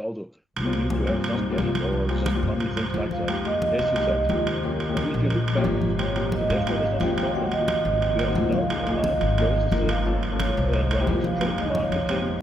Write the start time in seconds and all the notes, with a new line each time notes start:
0.56 C2, high conga, high timbale
0.65 G3 A#3 C4 F4
0.73 high conga, high timbale
0.90 G3 A#3 C4 F4, high conga, low timbale
1.07 G2 G3 A#3 C4 F4, high conga, high timbale
1.24 high conga, high timbale
1.33 G3 A#3 C4 D#4
1.41 high conga
1.50 G3 A#3 C4 F4
1.58 C2, high conga, high timbale, low timbale
1.75 high conga, high timbale
1.93 high conga
2.09 G3 A#3 C4 F4, high conga, high timbale
2.26 high conga, high timbale, low timbale
2.35 G3 A#3 C4 F4
2.43 G2, high conga
2.60 high conga, high timbale
2.77 C5, high conga, high timbale
2.94 F2, high conga, low timbale
3.11 F5, high conga
3.28 G#3 A#3 D#4 G4, high conga, high timbale
3.45 G#3 A#3 D#4 G4 D#5, high conga, high timbale
3.62 high conga, low timbale
3.78 C2, high conga, high timbale
3.95 G#3 A#3 D#4 G4, high conga, high timbale
4.13 high conga
4.29 D#2 G#3 A#3 D#4 G4, high conga, high timbale, low timbale
4.47 C5, high timbale
4.63 A#3 C#4 F4 G4 A#4, high conga
4.80 A#4, high conga, high timbale
4.89 A#3 C#4 F4 G4
4.97 high conga, high timbale, low timbale
5.14 A#1, high conga
5.30 high conga, high timbale
5.48 high conga, high timbale
5.56 A#3 C#4 F4 G4
5.64 G#1, high conga, low timbale
5.82 high conga
5.99 A#3 C4 F4 G4 C#5, high conga, high timbale
6.15 A#3 C4 F4 G4 C5, high conga, high timbale
6.32 D#5, high conga, low timbale
6.49 G#2 F5, high conga, high timbale
6.66 A#3 C4 F4 G4 D#5, high conga, high timbale
6.83 F5, high conga
7.00 D#2 A#3 C4 F4 G4 G5, high conga, high timbale, low timbale
7.18 G5, high timbale
7.34 A#3 C#4 F4 F#4 F#5, high conga
7.51 D#5, high conga, high timbale
7.59 A#3 C#4 F4 F#4
7.68 high conga, high timbale, low timbale
7.85 G#1, high conga
8.02 high conga, high timbale
8.19 C5, high conga, high timbale
8.27 A#3 C4 D#4 F#4
8.35 C#2, high conga, low timbale
8.52 F5, high conga
8.70 A#3 D#4 F4 G#4, high conga, high timbale
8.87 A#3 D#4 F4 G#4 D#5, high conga, high timbale
9.04 high conga, low timbale
9.21 G#1, high conga, high timbale
9.38 A#3 D#4 F4 G#4 D#5, high conga, high timbale
9.55 high conga
9.71 G1 A#3 D#4 F4 A#4, high conga, high timbale, low timbale
9.89 F5, high conga, high timbale
10.05 A#3 C#4 F4 A4, high conga
10.23 high conga, high timbale
10.31 A#3 C#4 F4 A4
10.40 C#5, high conga, high timbale, low timbale
10.57 C2 C5, high conga
10.73 high conga, high timbale
10.90 C5, high conga, high timbale
10.98 G#3 A#3 E4 G4
11.07 F2, high conga, low timbale
11.24 F5, high conga
11.41 G#3 A#3 D#4 G4, high conga, high timbale
11.58 G#3 A#3 D#4 G#4 D#5, high conga, high timbale
11.75 C#5, high conga, low timbale
11.92 F2, high conga, high timbale
12.09 G#3 A#3 D#4 G4 C5, high conga, high timbale
12.26 high conga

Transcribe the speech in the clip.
also, we need to have some dashboards and funny things like that, as you said. But when you look back, the dashboard is not your problem. You have not aligned processes uh, around trade marketing,